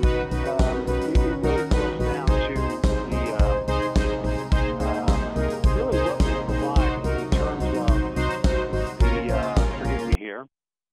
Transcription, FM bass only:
0.03 0.15 B1 loud
0.31 0.43 B1 loud
0.59 0.71 B1 loud
0.87 0.99 B1 medium
1.15 1.27 B1 loud
1.43 1.55 B1 loud
1.71 1.83 B1 loud
1.99 2.11 A#1 loud
2.28 2.39 C2 loud
2.56 2.67 C2 loud
2.84 2.95 C2 loud
3.12 3.23 C2 loud
3.39 3.51 C2 loud
3.68 3.79 C2 loud
3.96 4.08 C2 loud
4.24 4.36 A#1 loud
4.52 4.64 C2 loud
4.80 4.92 C2 medium
5.08 5.20 C2 loud
5.36 5.48 C2 loud
5.64 5.76 C2 loud
5.92 6.04 C2 medium
6.20 6.32 C2 loud
6.48 6.60 A#1 loud
6.76 6.88 C2 loud
7.04 7.16 C2 loud
7.32 7.44 C2 loud
7.60 7.72 C2 medium
7.88 8.00 C2 loud
8.16 8.28 C2 loud
8.44 8.56 C2 loud
8.72 8.84 G#1 loud
9.00 9.12 A#1 loud
9.28 9.40 A#1 loud
9.57 9.68 A#1 loud
9.85 9.96 A#1 loud

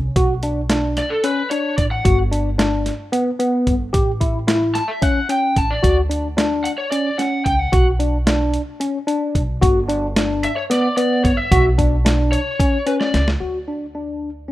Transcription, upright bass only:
0.16 0.99 B1 medium
1.78 1.99 A1 medium
2.06 2.88 G1 medium
3.67 3.88 G1 medium
3.94 4.77 A1 medium
5.57 5.77 A1 medium
5.83 6.66 D2 medium
7.46 7.67 C#2 medium
7.73 8.56 B1 medium
9.35 9.56 B1 medium
9.62 10.45 G1 loud
11.25 11.45 G1 medium
11.52 12.34 B1 loud
13.14 13.34 C#2 medium
13.41 14.52 D2 medium

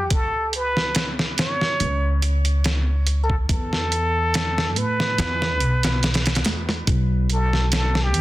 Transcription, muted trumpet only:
0.00 0.14 G4 medium
0.13 0.54 A4 loud
0.56 1.10 B4 medium
1.40 2.20 C#5 medium
3.24 3.36 A4 medium
3.51 4.80 A4 loud
4.78 6.46 B4 loud
7.33 7.71 A4 medium
7.76 8.05 A4 loud
8.03 8.21 G4 medium

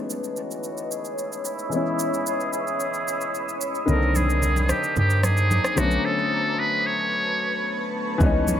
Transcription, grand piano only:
0.00 1.67 E3 medium
0.00 1.68 G#3 medium
0.00 1.68 B3 medium
0.00 1.69 C#4 medium
0.00 1.70 D#4 medium
1.69 3.83 E3 medium
1.69 3.84 G#3 medium
1.69 3.85 B3 medium
1.74 3.85 C#4 medium
1.74 3.86 E4 medium
3.86 5.73 D3 medium
3.86 5.72 D#3 medium
3.86 5.74 A#3 medium
3.91 5.75 C4 medium
3.91 5.76 D4 medium
5.75 7.88 D3 medium
5.75 7.89 F#3 medium
5.75 7.90 A3 medium
5.80 7.91 B3 medium
5.80 7.92 C#4 medium
8.18 8.60 E3 medium
8.18 8.60 G#3 medium
8.18 8.60 B3 medium
8.23 8.60 C#4 medium
8.23 8.60 D#4 medium

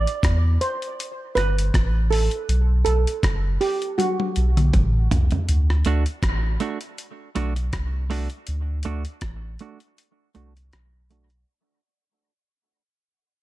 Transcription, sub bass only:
0.23 0.58 E2 medium
1.36 1.71 G1 medium
1.74 2.29 A1 loud
2.49 2.83 B1 loud
2.87 3.06 B1 loud
3.23 3.58 F#1 loud
4.37 4.71 B1 medium
4.74 5.08 A1 medium
5.11 5.31 C2 medium
5.49 5.83 D2 loud
5.86 6.06 D2 loud
6.23 6.57 A1 medium
7.36 7.70 B1 loud
7.73 8.28 C2 medium
8.48 8.83 D2 loud
8.86 9.05 D2 medium
9.22 9.57 A1 loud
10.36 10.70 C2 medium
10.73 11.45 B1 medium

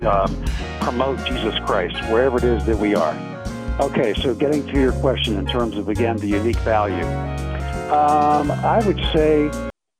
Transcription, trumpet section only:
0.00 0.21 A#4 medium
0.00 0.21 C5 medium
0.00 0.21 C#5 medium
0.00 0.21 G#5 loud
1.17 1.64 F#4 medium
1.17 1.64 C#5 medium
1.17 1.64 D#5 medium
1.17 1.64 F5 medium
2.02 2.17 F#4 medium
2.02 2.17 C#5 medium
2.02 2.17 D#5 medium
2.02 2.17 F5 medium
2.38 2.53 F#4 medium
2.38 2.53 C#5 medium
2.38 2.53 D#5 medium
2.38 2.53 F5 medium
4.75 4.84 A#4 medium
4.75 4.84 C5 medium
4.75 4.84 C#5 medium
4.75 4.84 G#5 medium
5.46 5.55 A#4 medium
5.46 5.55 C5 medium
5.46 5.55 C#5 medium
5.46 5.55 G#5 medium
5.95 6.11 A#4 medium
5.95 6.10 C5 medium
5.95 6.10 C#5 medium
5.95 6.10 G#5 medium
6.89 7.36 A#4 medium
6.89 7.36 C#5 medium
6.89 7.36 E5 medium
6.89 7.36 F#5 medium
9.03 9.12 A#4 medium
9.03 9.12 C5 medium
9.03 9.12 C#5 medium
9.03 9.12 G#5 medium

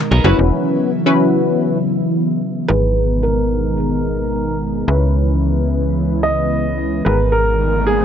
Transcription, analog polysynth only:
0.24 0.90 C#4 loud
0.24 0.90 E4 medium
0.24 0.91 F#4 medium
0.24 0.91 B4 loud
1.06 1.78 C#4 loud
1.06 1.78 E4 medium
1.06 1.78 F#4 medium
1.06 1.78 B4 loud
2.69 4.84 B3 medium
2.69 4.84 G#4 medium
2.69 4.84 A#5 medium
4.88 7.02 C#4 medium
4.88 7.02 E4 medium
4.88 7.02 B4 medium
7.06 8.04 B3 medium
7.06 8.04 G#4 medium
7.06 8.04 A#4 medium

